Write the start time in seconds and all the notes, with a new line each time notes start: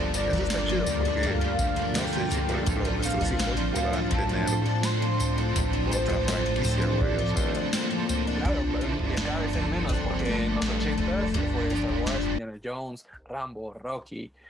Already playing: G1 G2 D3 F3 G3 A#3 D4 F4 G4 A4 A#4
0.14 A#3 D4 G4 D5, tambourine
0.19 F3
0.32 G1 D4, floor tom
0.50 G2 D3 F3 A#3 D4 G4 D5, snare, tambourine
0.69 F3
0.86 D2 A#3 D4 G4, floor tom, tambourine
0.91 F3
1.05 D4
1.22 G2 F3 A#3 D4, floor tom
1.26 G4 F5
1.41 F3
1.58 D2 A#3 D4 G4, kick, tambourine
1.62 F3
1.76 D4
1.94 G2 D3 F3 A#3 D4 G5, snare, tambourine
1.98 G4
2.13 F3
2.30 A#3 D4 G4, floor tom, tambourine
2.34 F3
2.49 D4
2.66 A1 A2 D3 F3 C4 D4 A4 C5, kick, floor tom, tambourine
2.85 F3
3.02 C4 D4 A4 F5, tambourine
3.06 F3
3.21 A1 D4, floor tom
3.39 A2 D3 F3 C4 D4 A4 F5, snare, tambourine
3.57 F3
3.74 A2 C4 D4 A4, floor tom, tambourine
3.78 F3
3.93 D4
4.11 A2 F3 C4 D4 A5, kick, floor tom
4.15 A4
4.29 F3
4.47 A2 F3 C4 D4 A4, tambourine
4.66 D4
4.83 A2 D3 F3 C4 D4 A4 C6, snare, tambourine
5.02 F3
5.20 F3 C4 D4 A4, floor tom, tambourine
5.38 D4
5.55 A1 A2 D3 F3 C4 D4 A4, floor tom, tambourine
5.73 F3
5.91 C4 D4 A4 C5, tambourine
5.96 F3
6.09 A1 D4, floor tom
6.28 A2 D3 F3 C4 D4 C5, snare, tambourine
6.32 A4
6.46 F3
6.64 A2 C4 D4 A4, floor tom, tambourine
6.68 F3 C4
6.82 D4
7.00 F3 C4 D4 D5, kick, floor tom
7.05 A4
7.19 F3
7.37 A2 C4 D4 A4, kick, tambourine
7.41 F3
7.55 D4
7.73 D3 F3 C4 D4 A4, snare, tambourine
7.77 A#3
7.90 F3
8.08 C4 D4 A4, floor tom, tambourine
8.12 F3
8.27 D4
8.45 A#1 A#2 D3 F3 A#3 D4 A4 D5 A5, kick, floor tom
8.81 F3 A#3 D4 E4 A4
8.86 F3
8.99 G1, floor tom
9.16 A#2 D3 F3 A#3 D4 A4, snare
9.21 D4
9.53 A3 A#3 D4 A4, floor tom
9.57 F3
9.89 F3 A#3 C4 D4 A4, kick, floor tom
10.25 A3 D4 A4
10.29 F3
10.62 A1 D3 F3 D4 A4, snare
10.98 F1 A3 D4 A4, floor tom
11.02 F3
11.34 G1 G2 D3 F3 A#3 D4 G5, floor tom
11.38 G4
11.70 F3 A#3 D4 G4
11.75 F3
11.89 F1, floor tom
12.05 G2 D3 F3 A#3 D4 G4, snare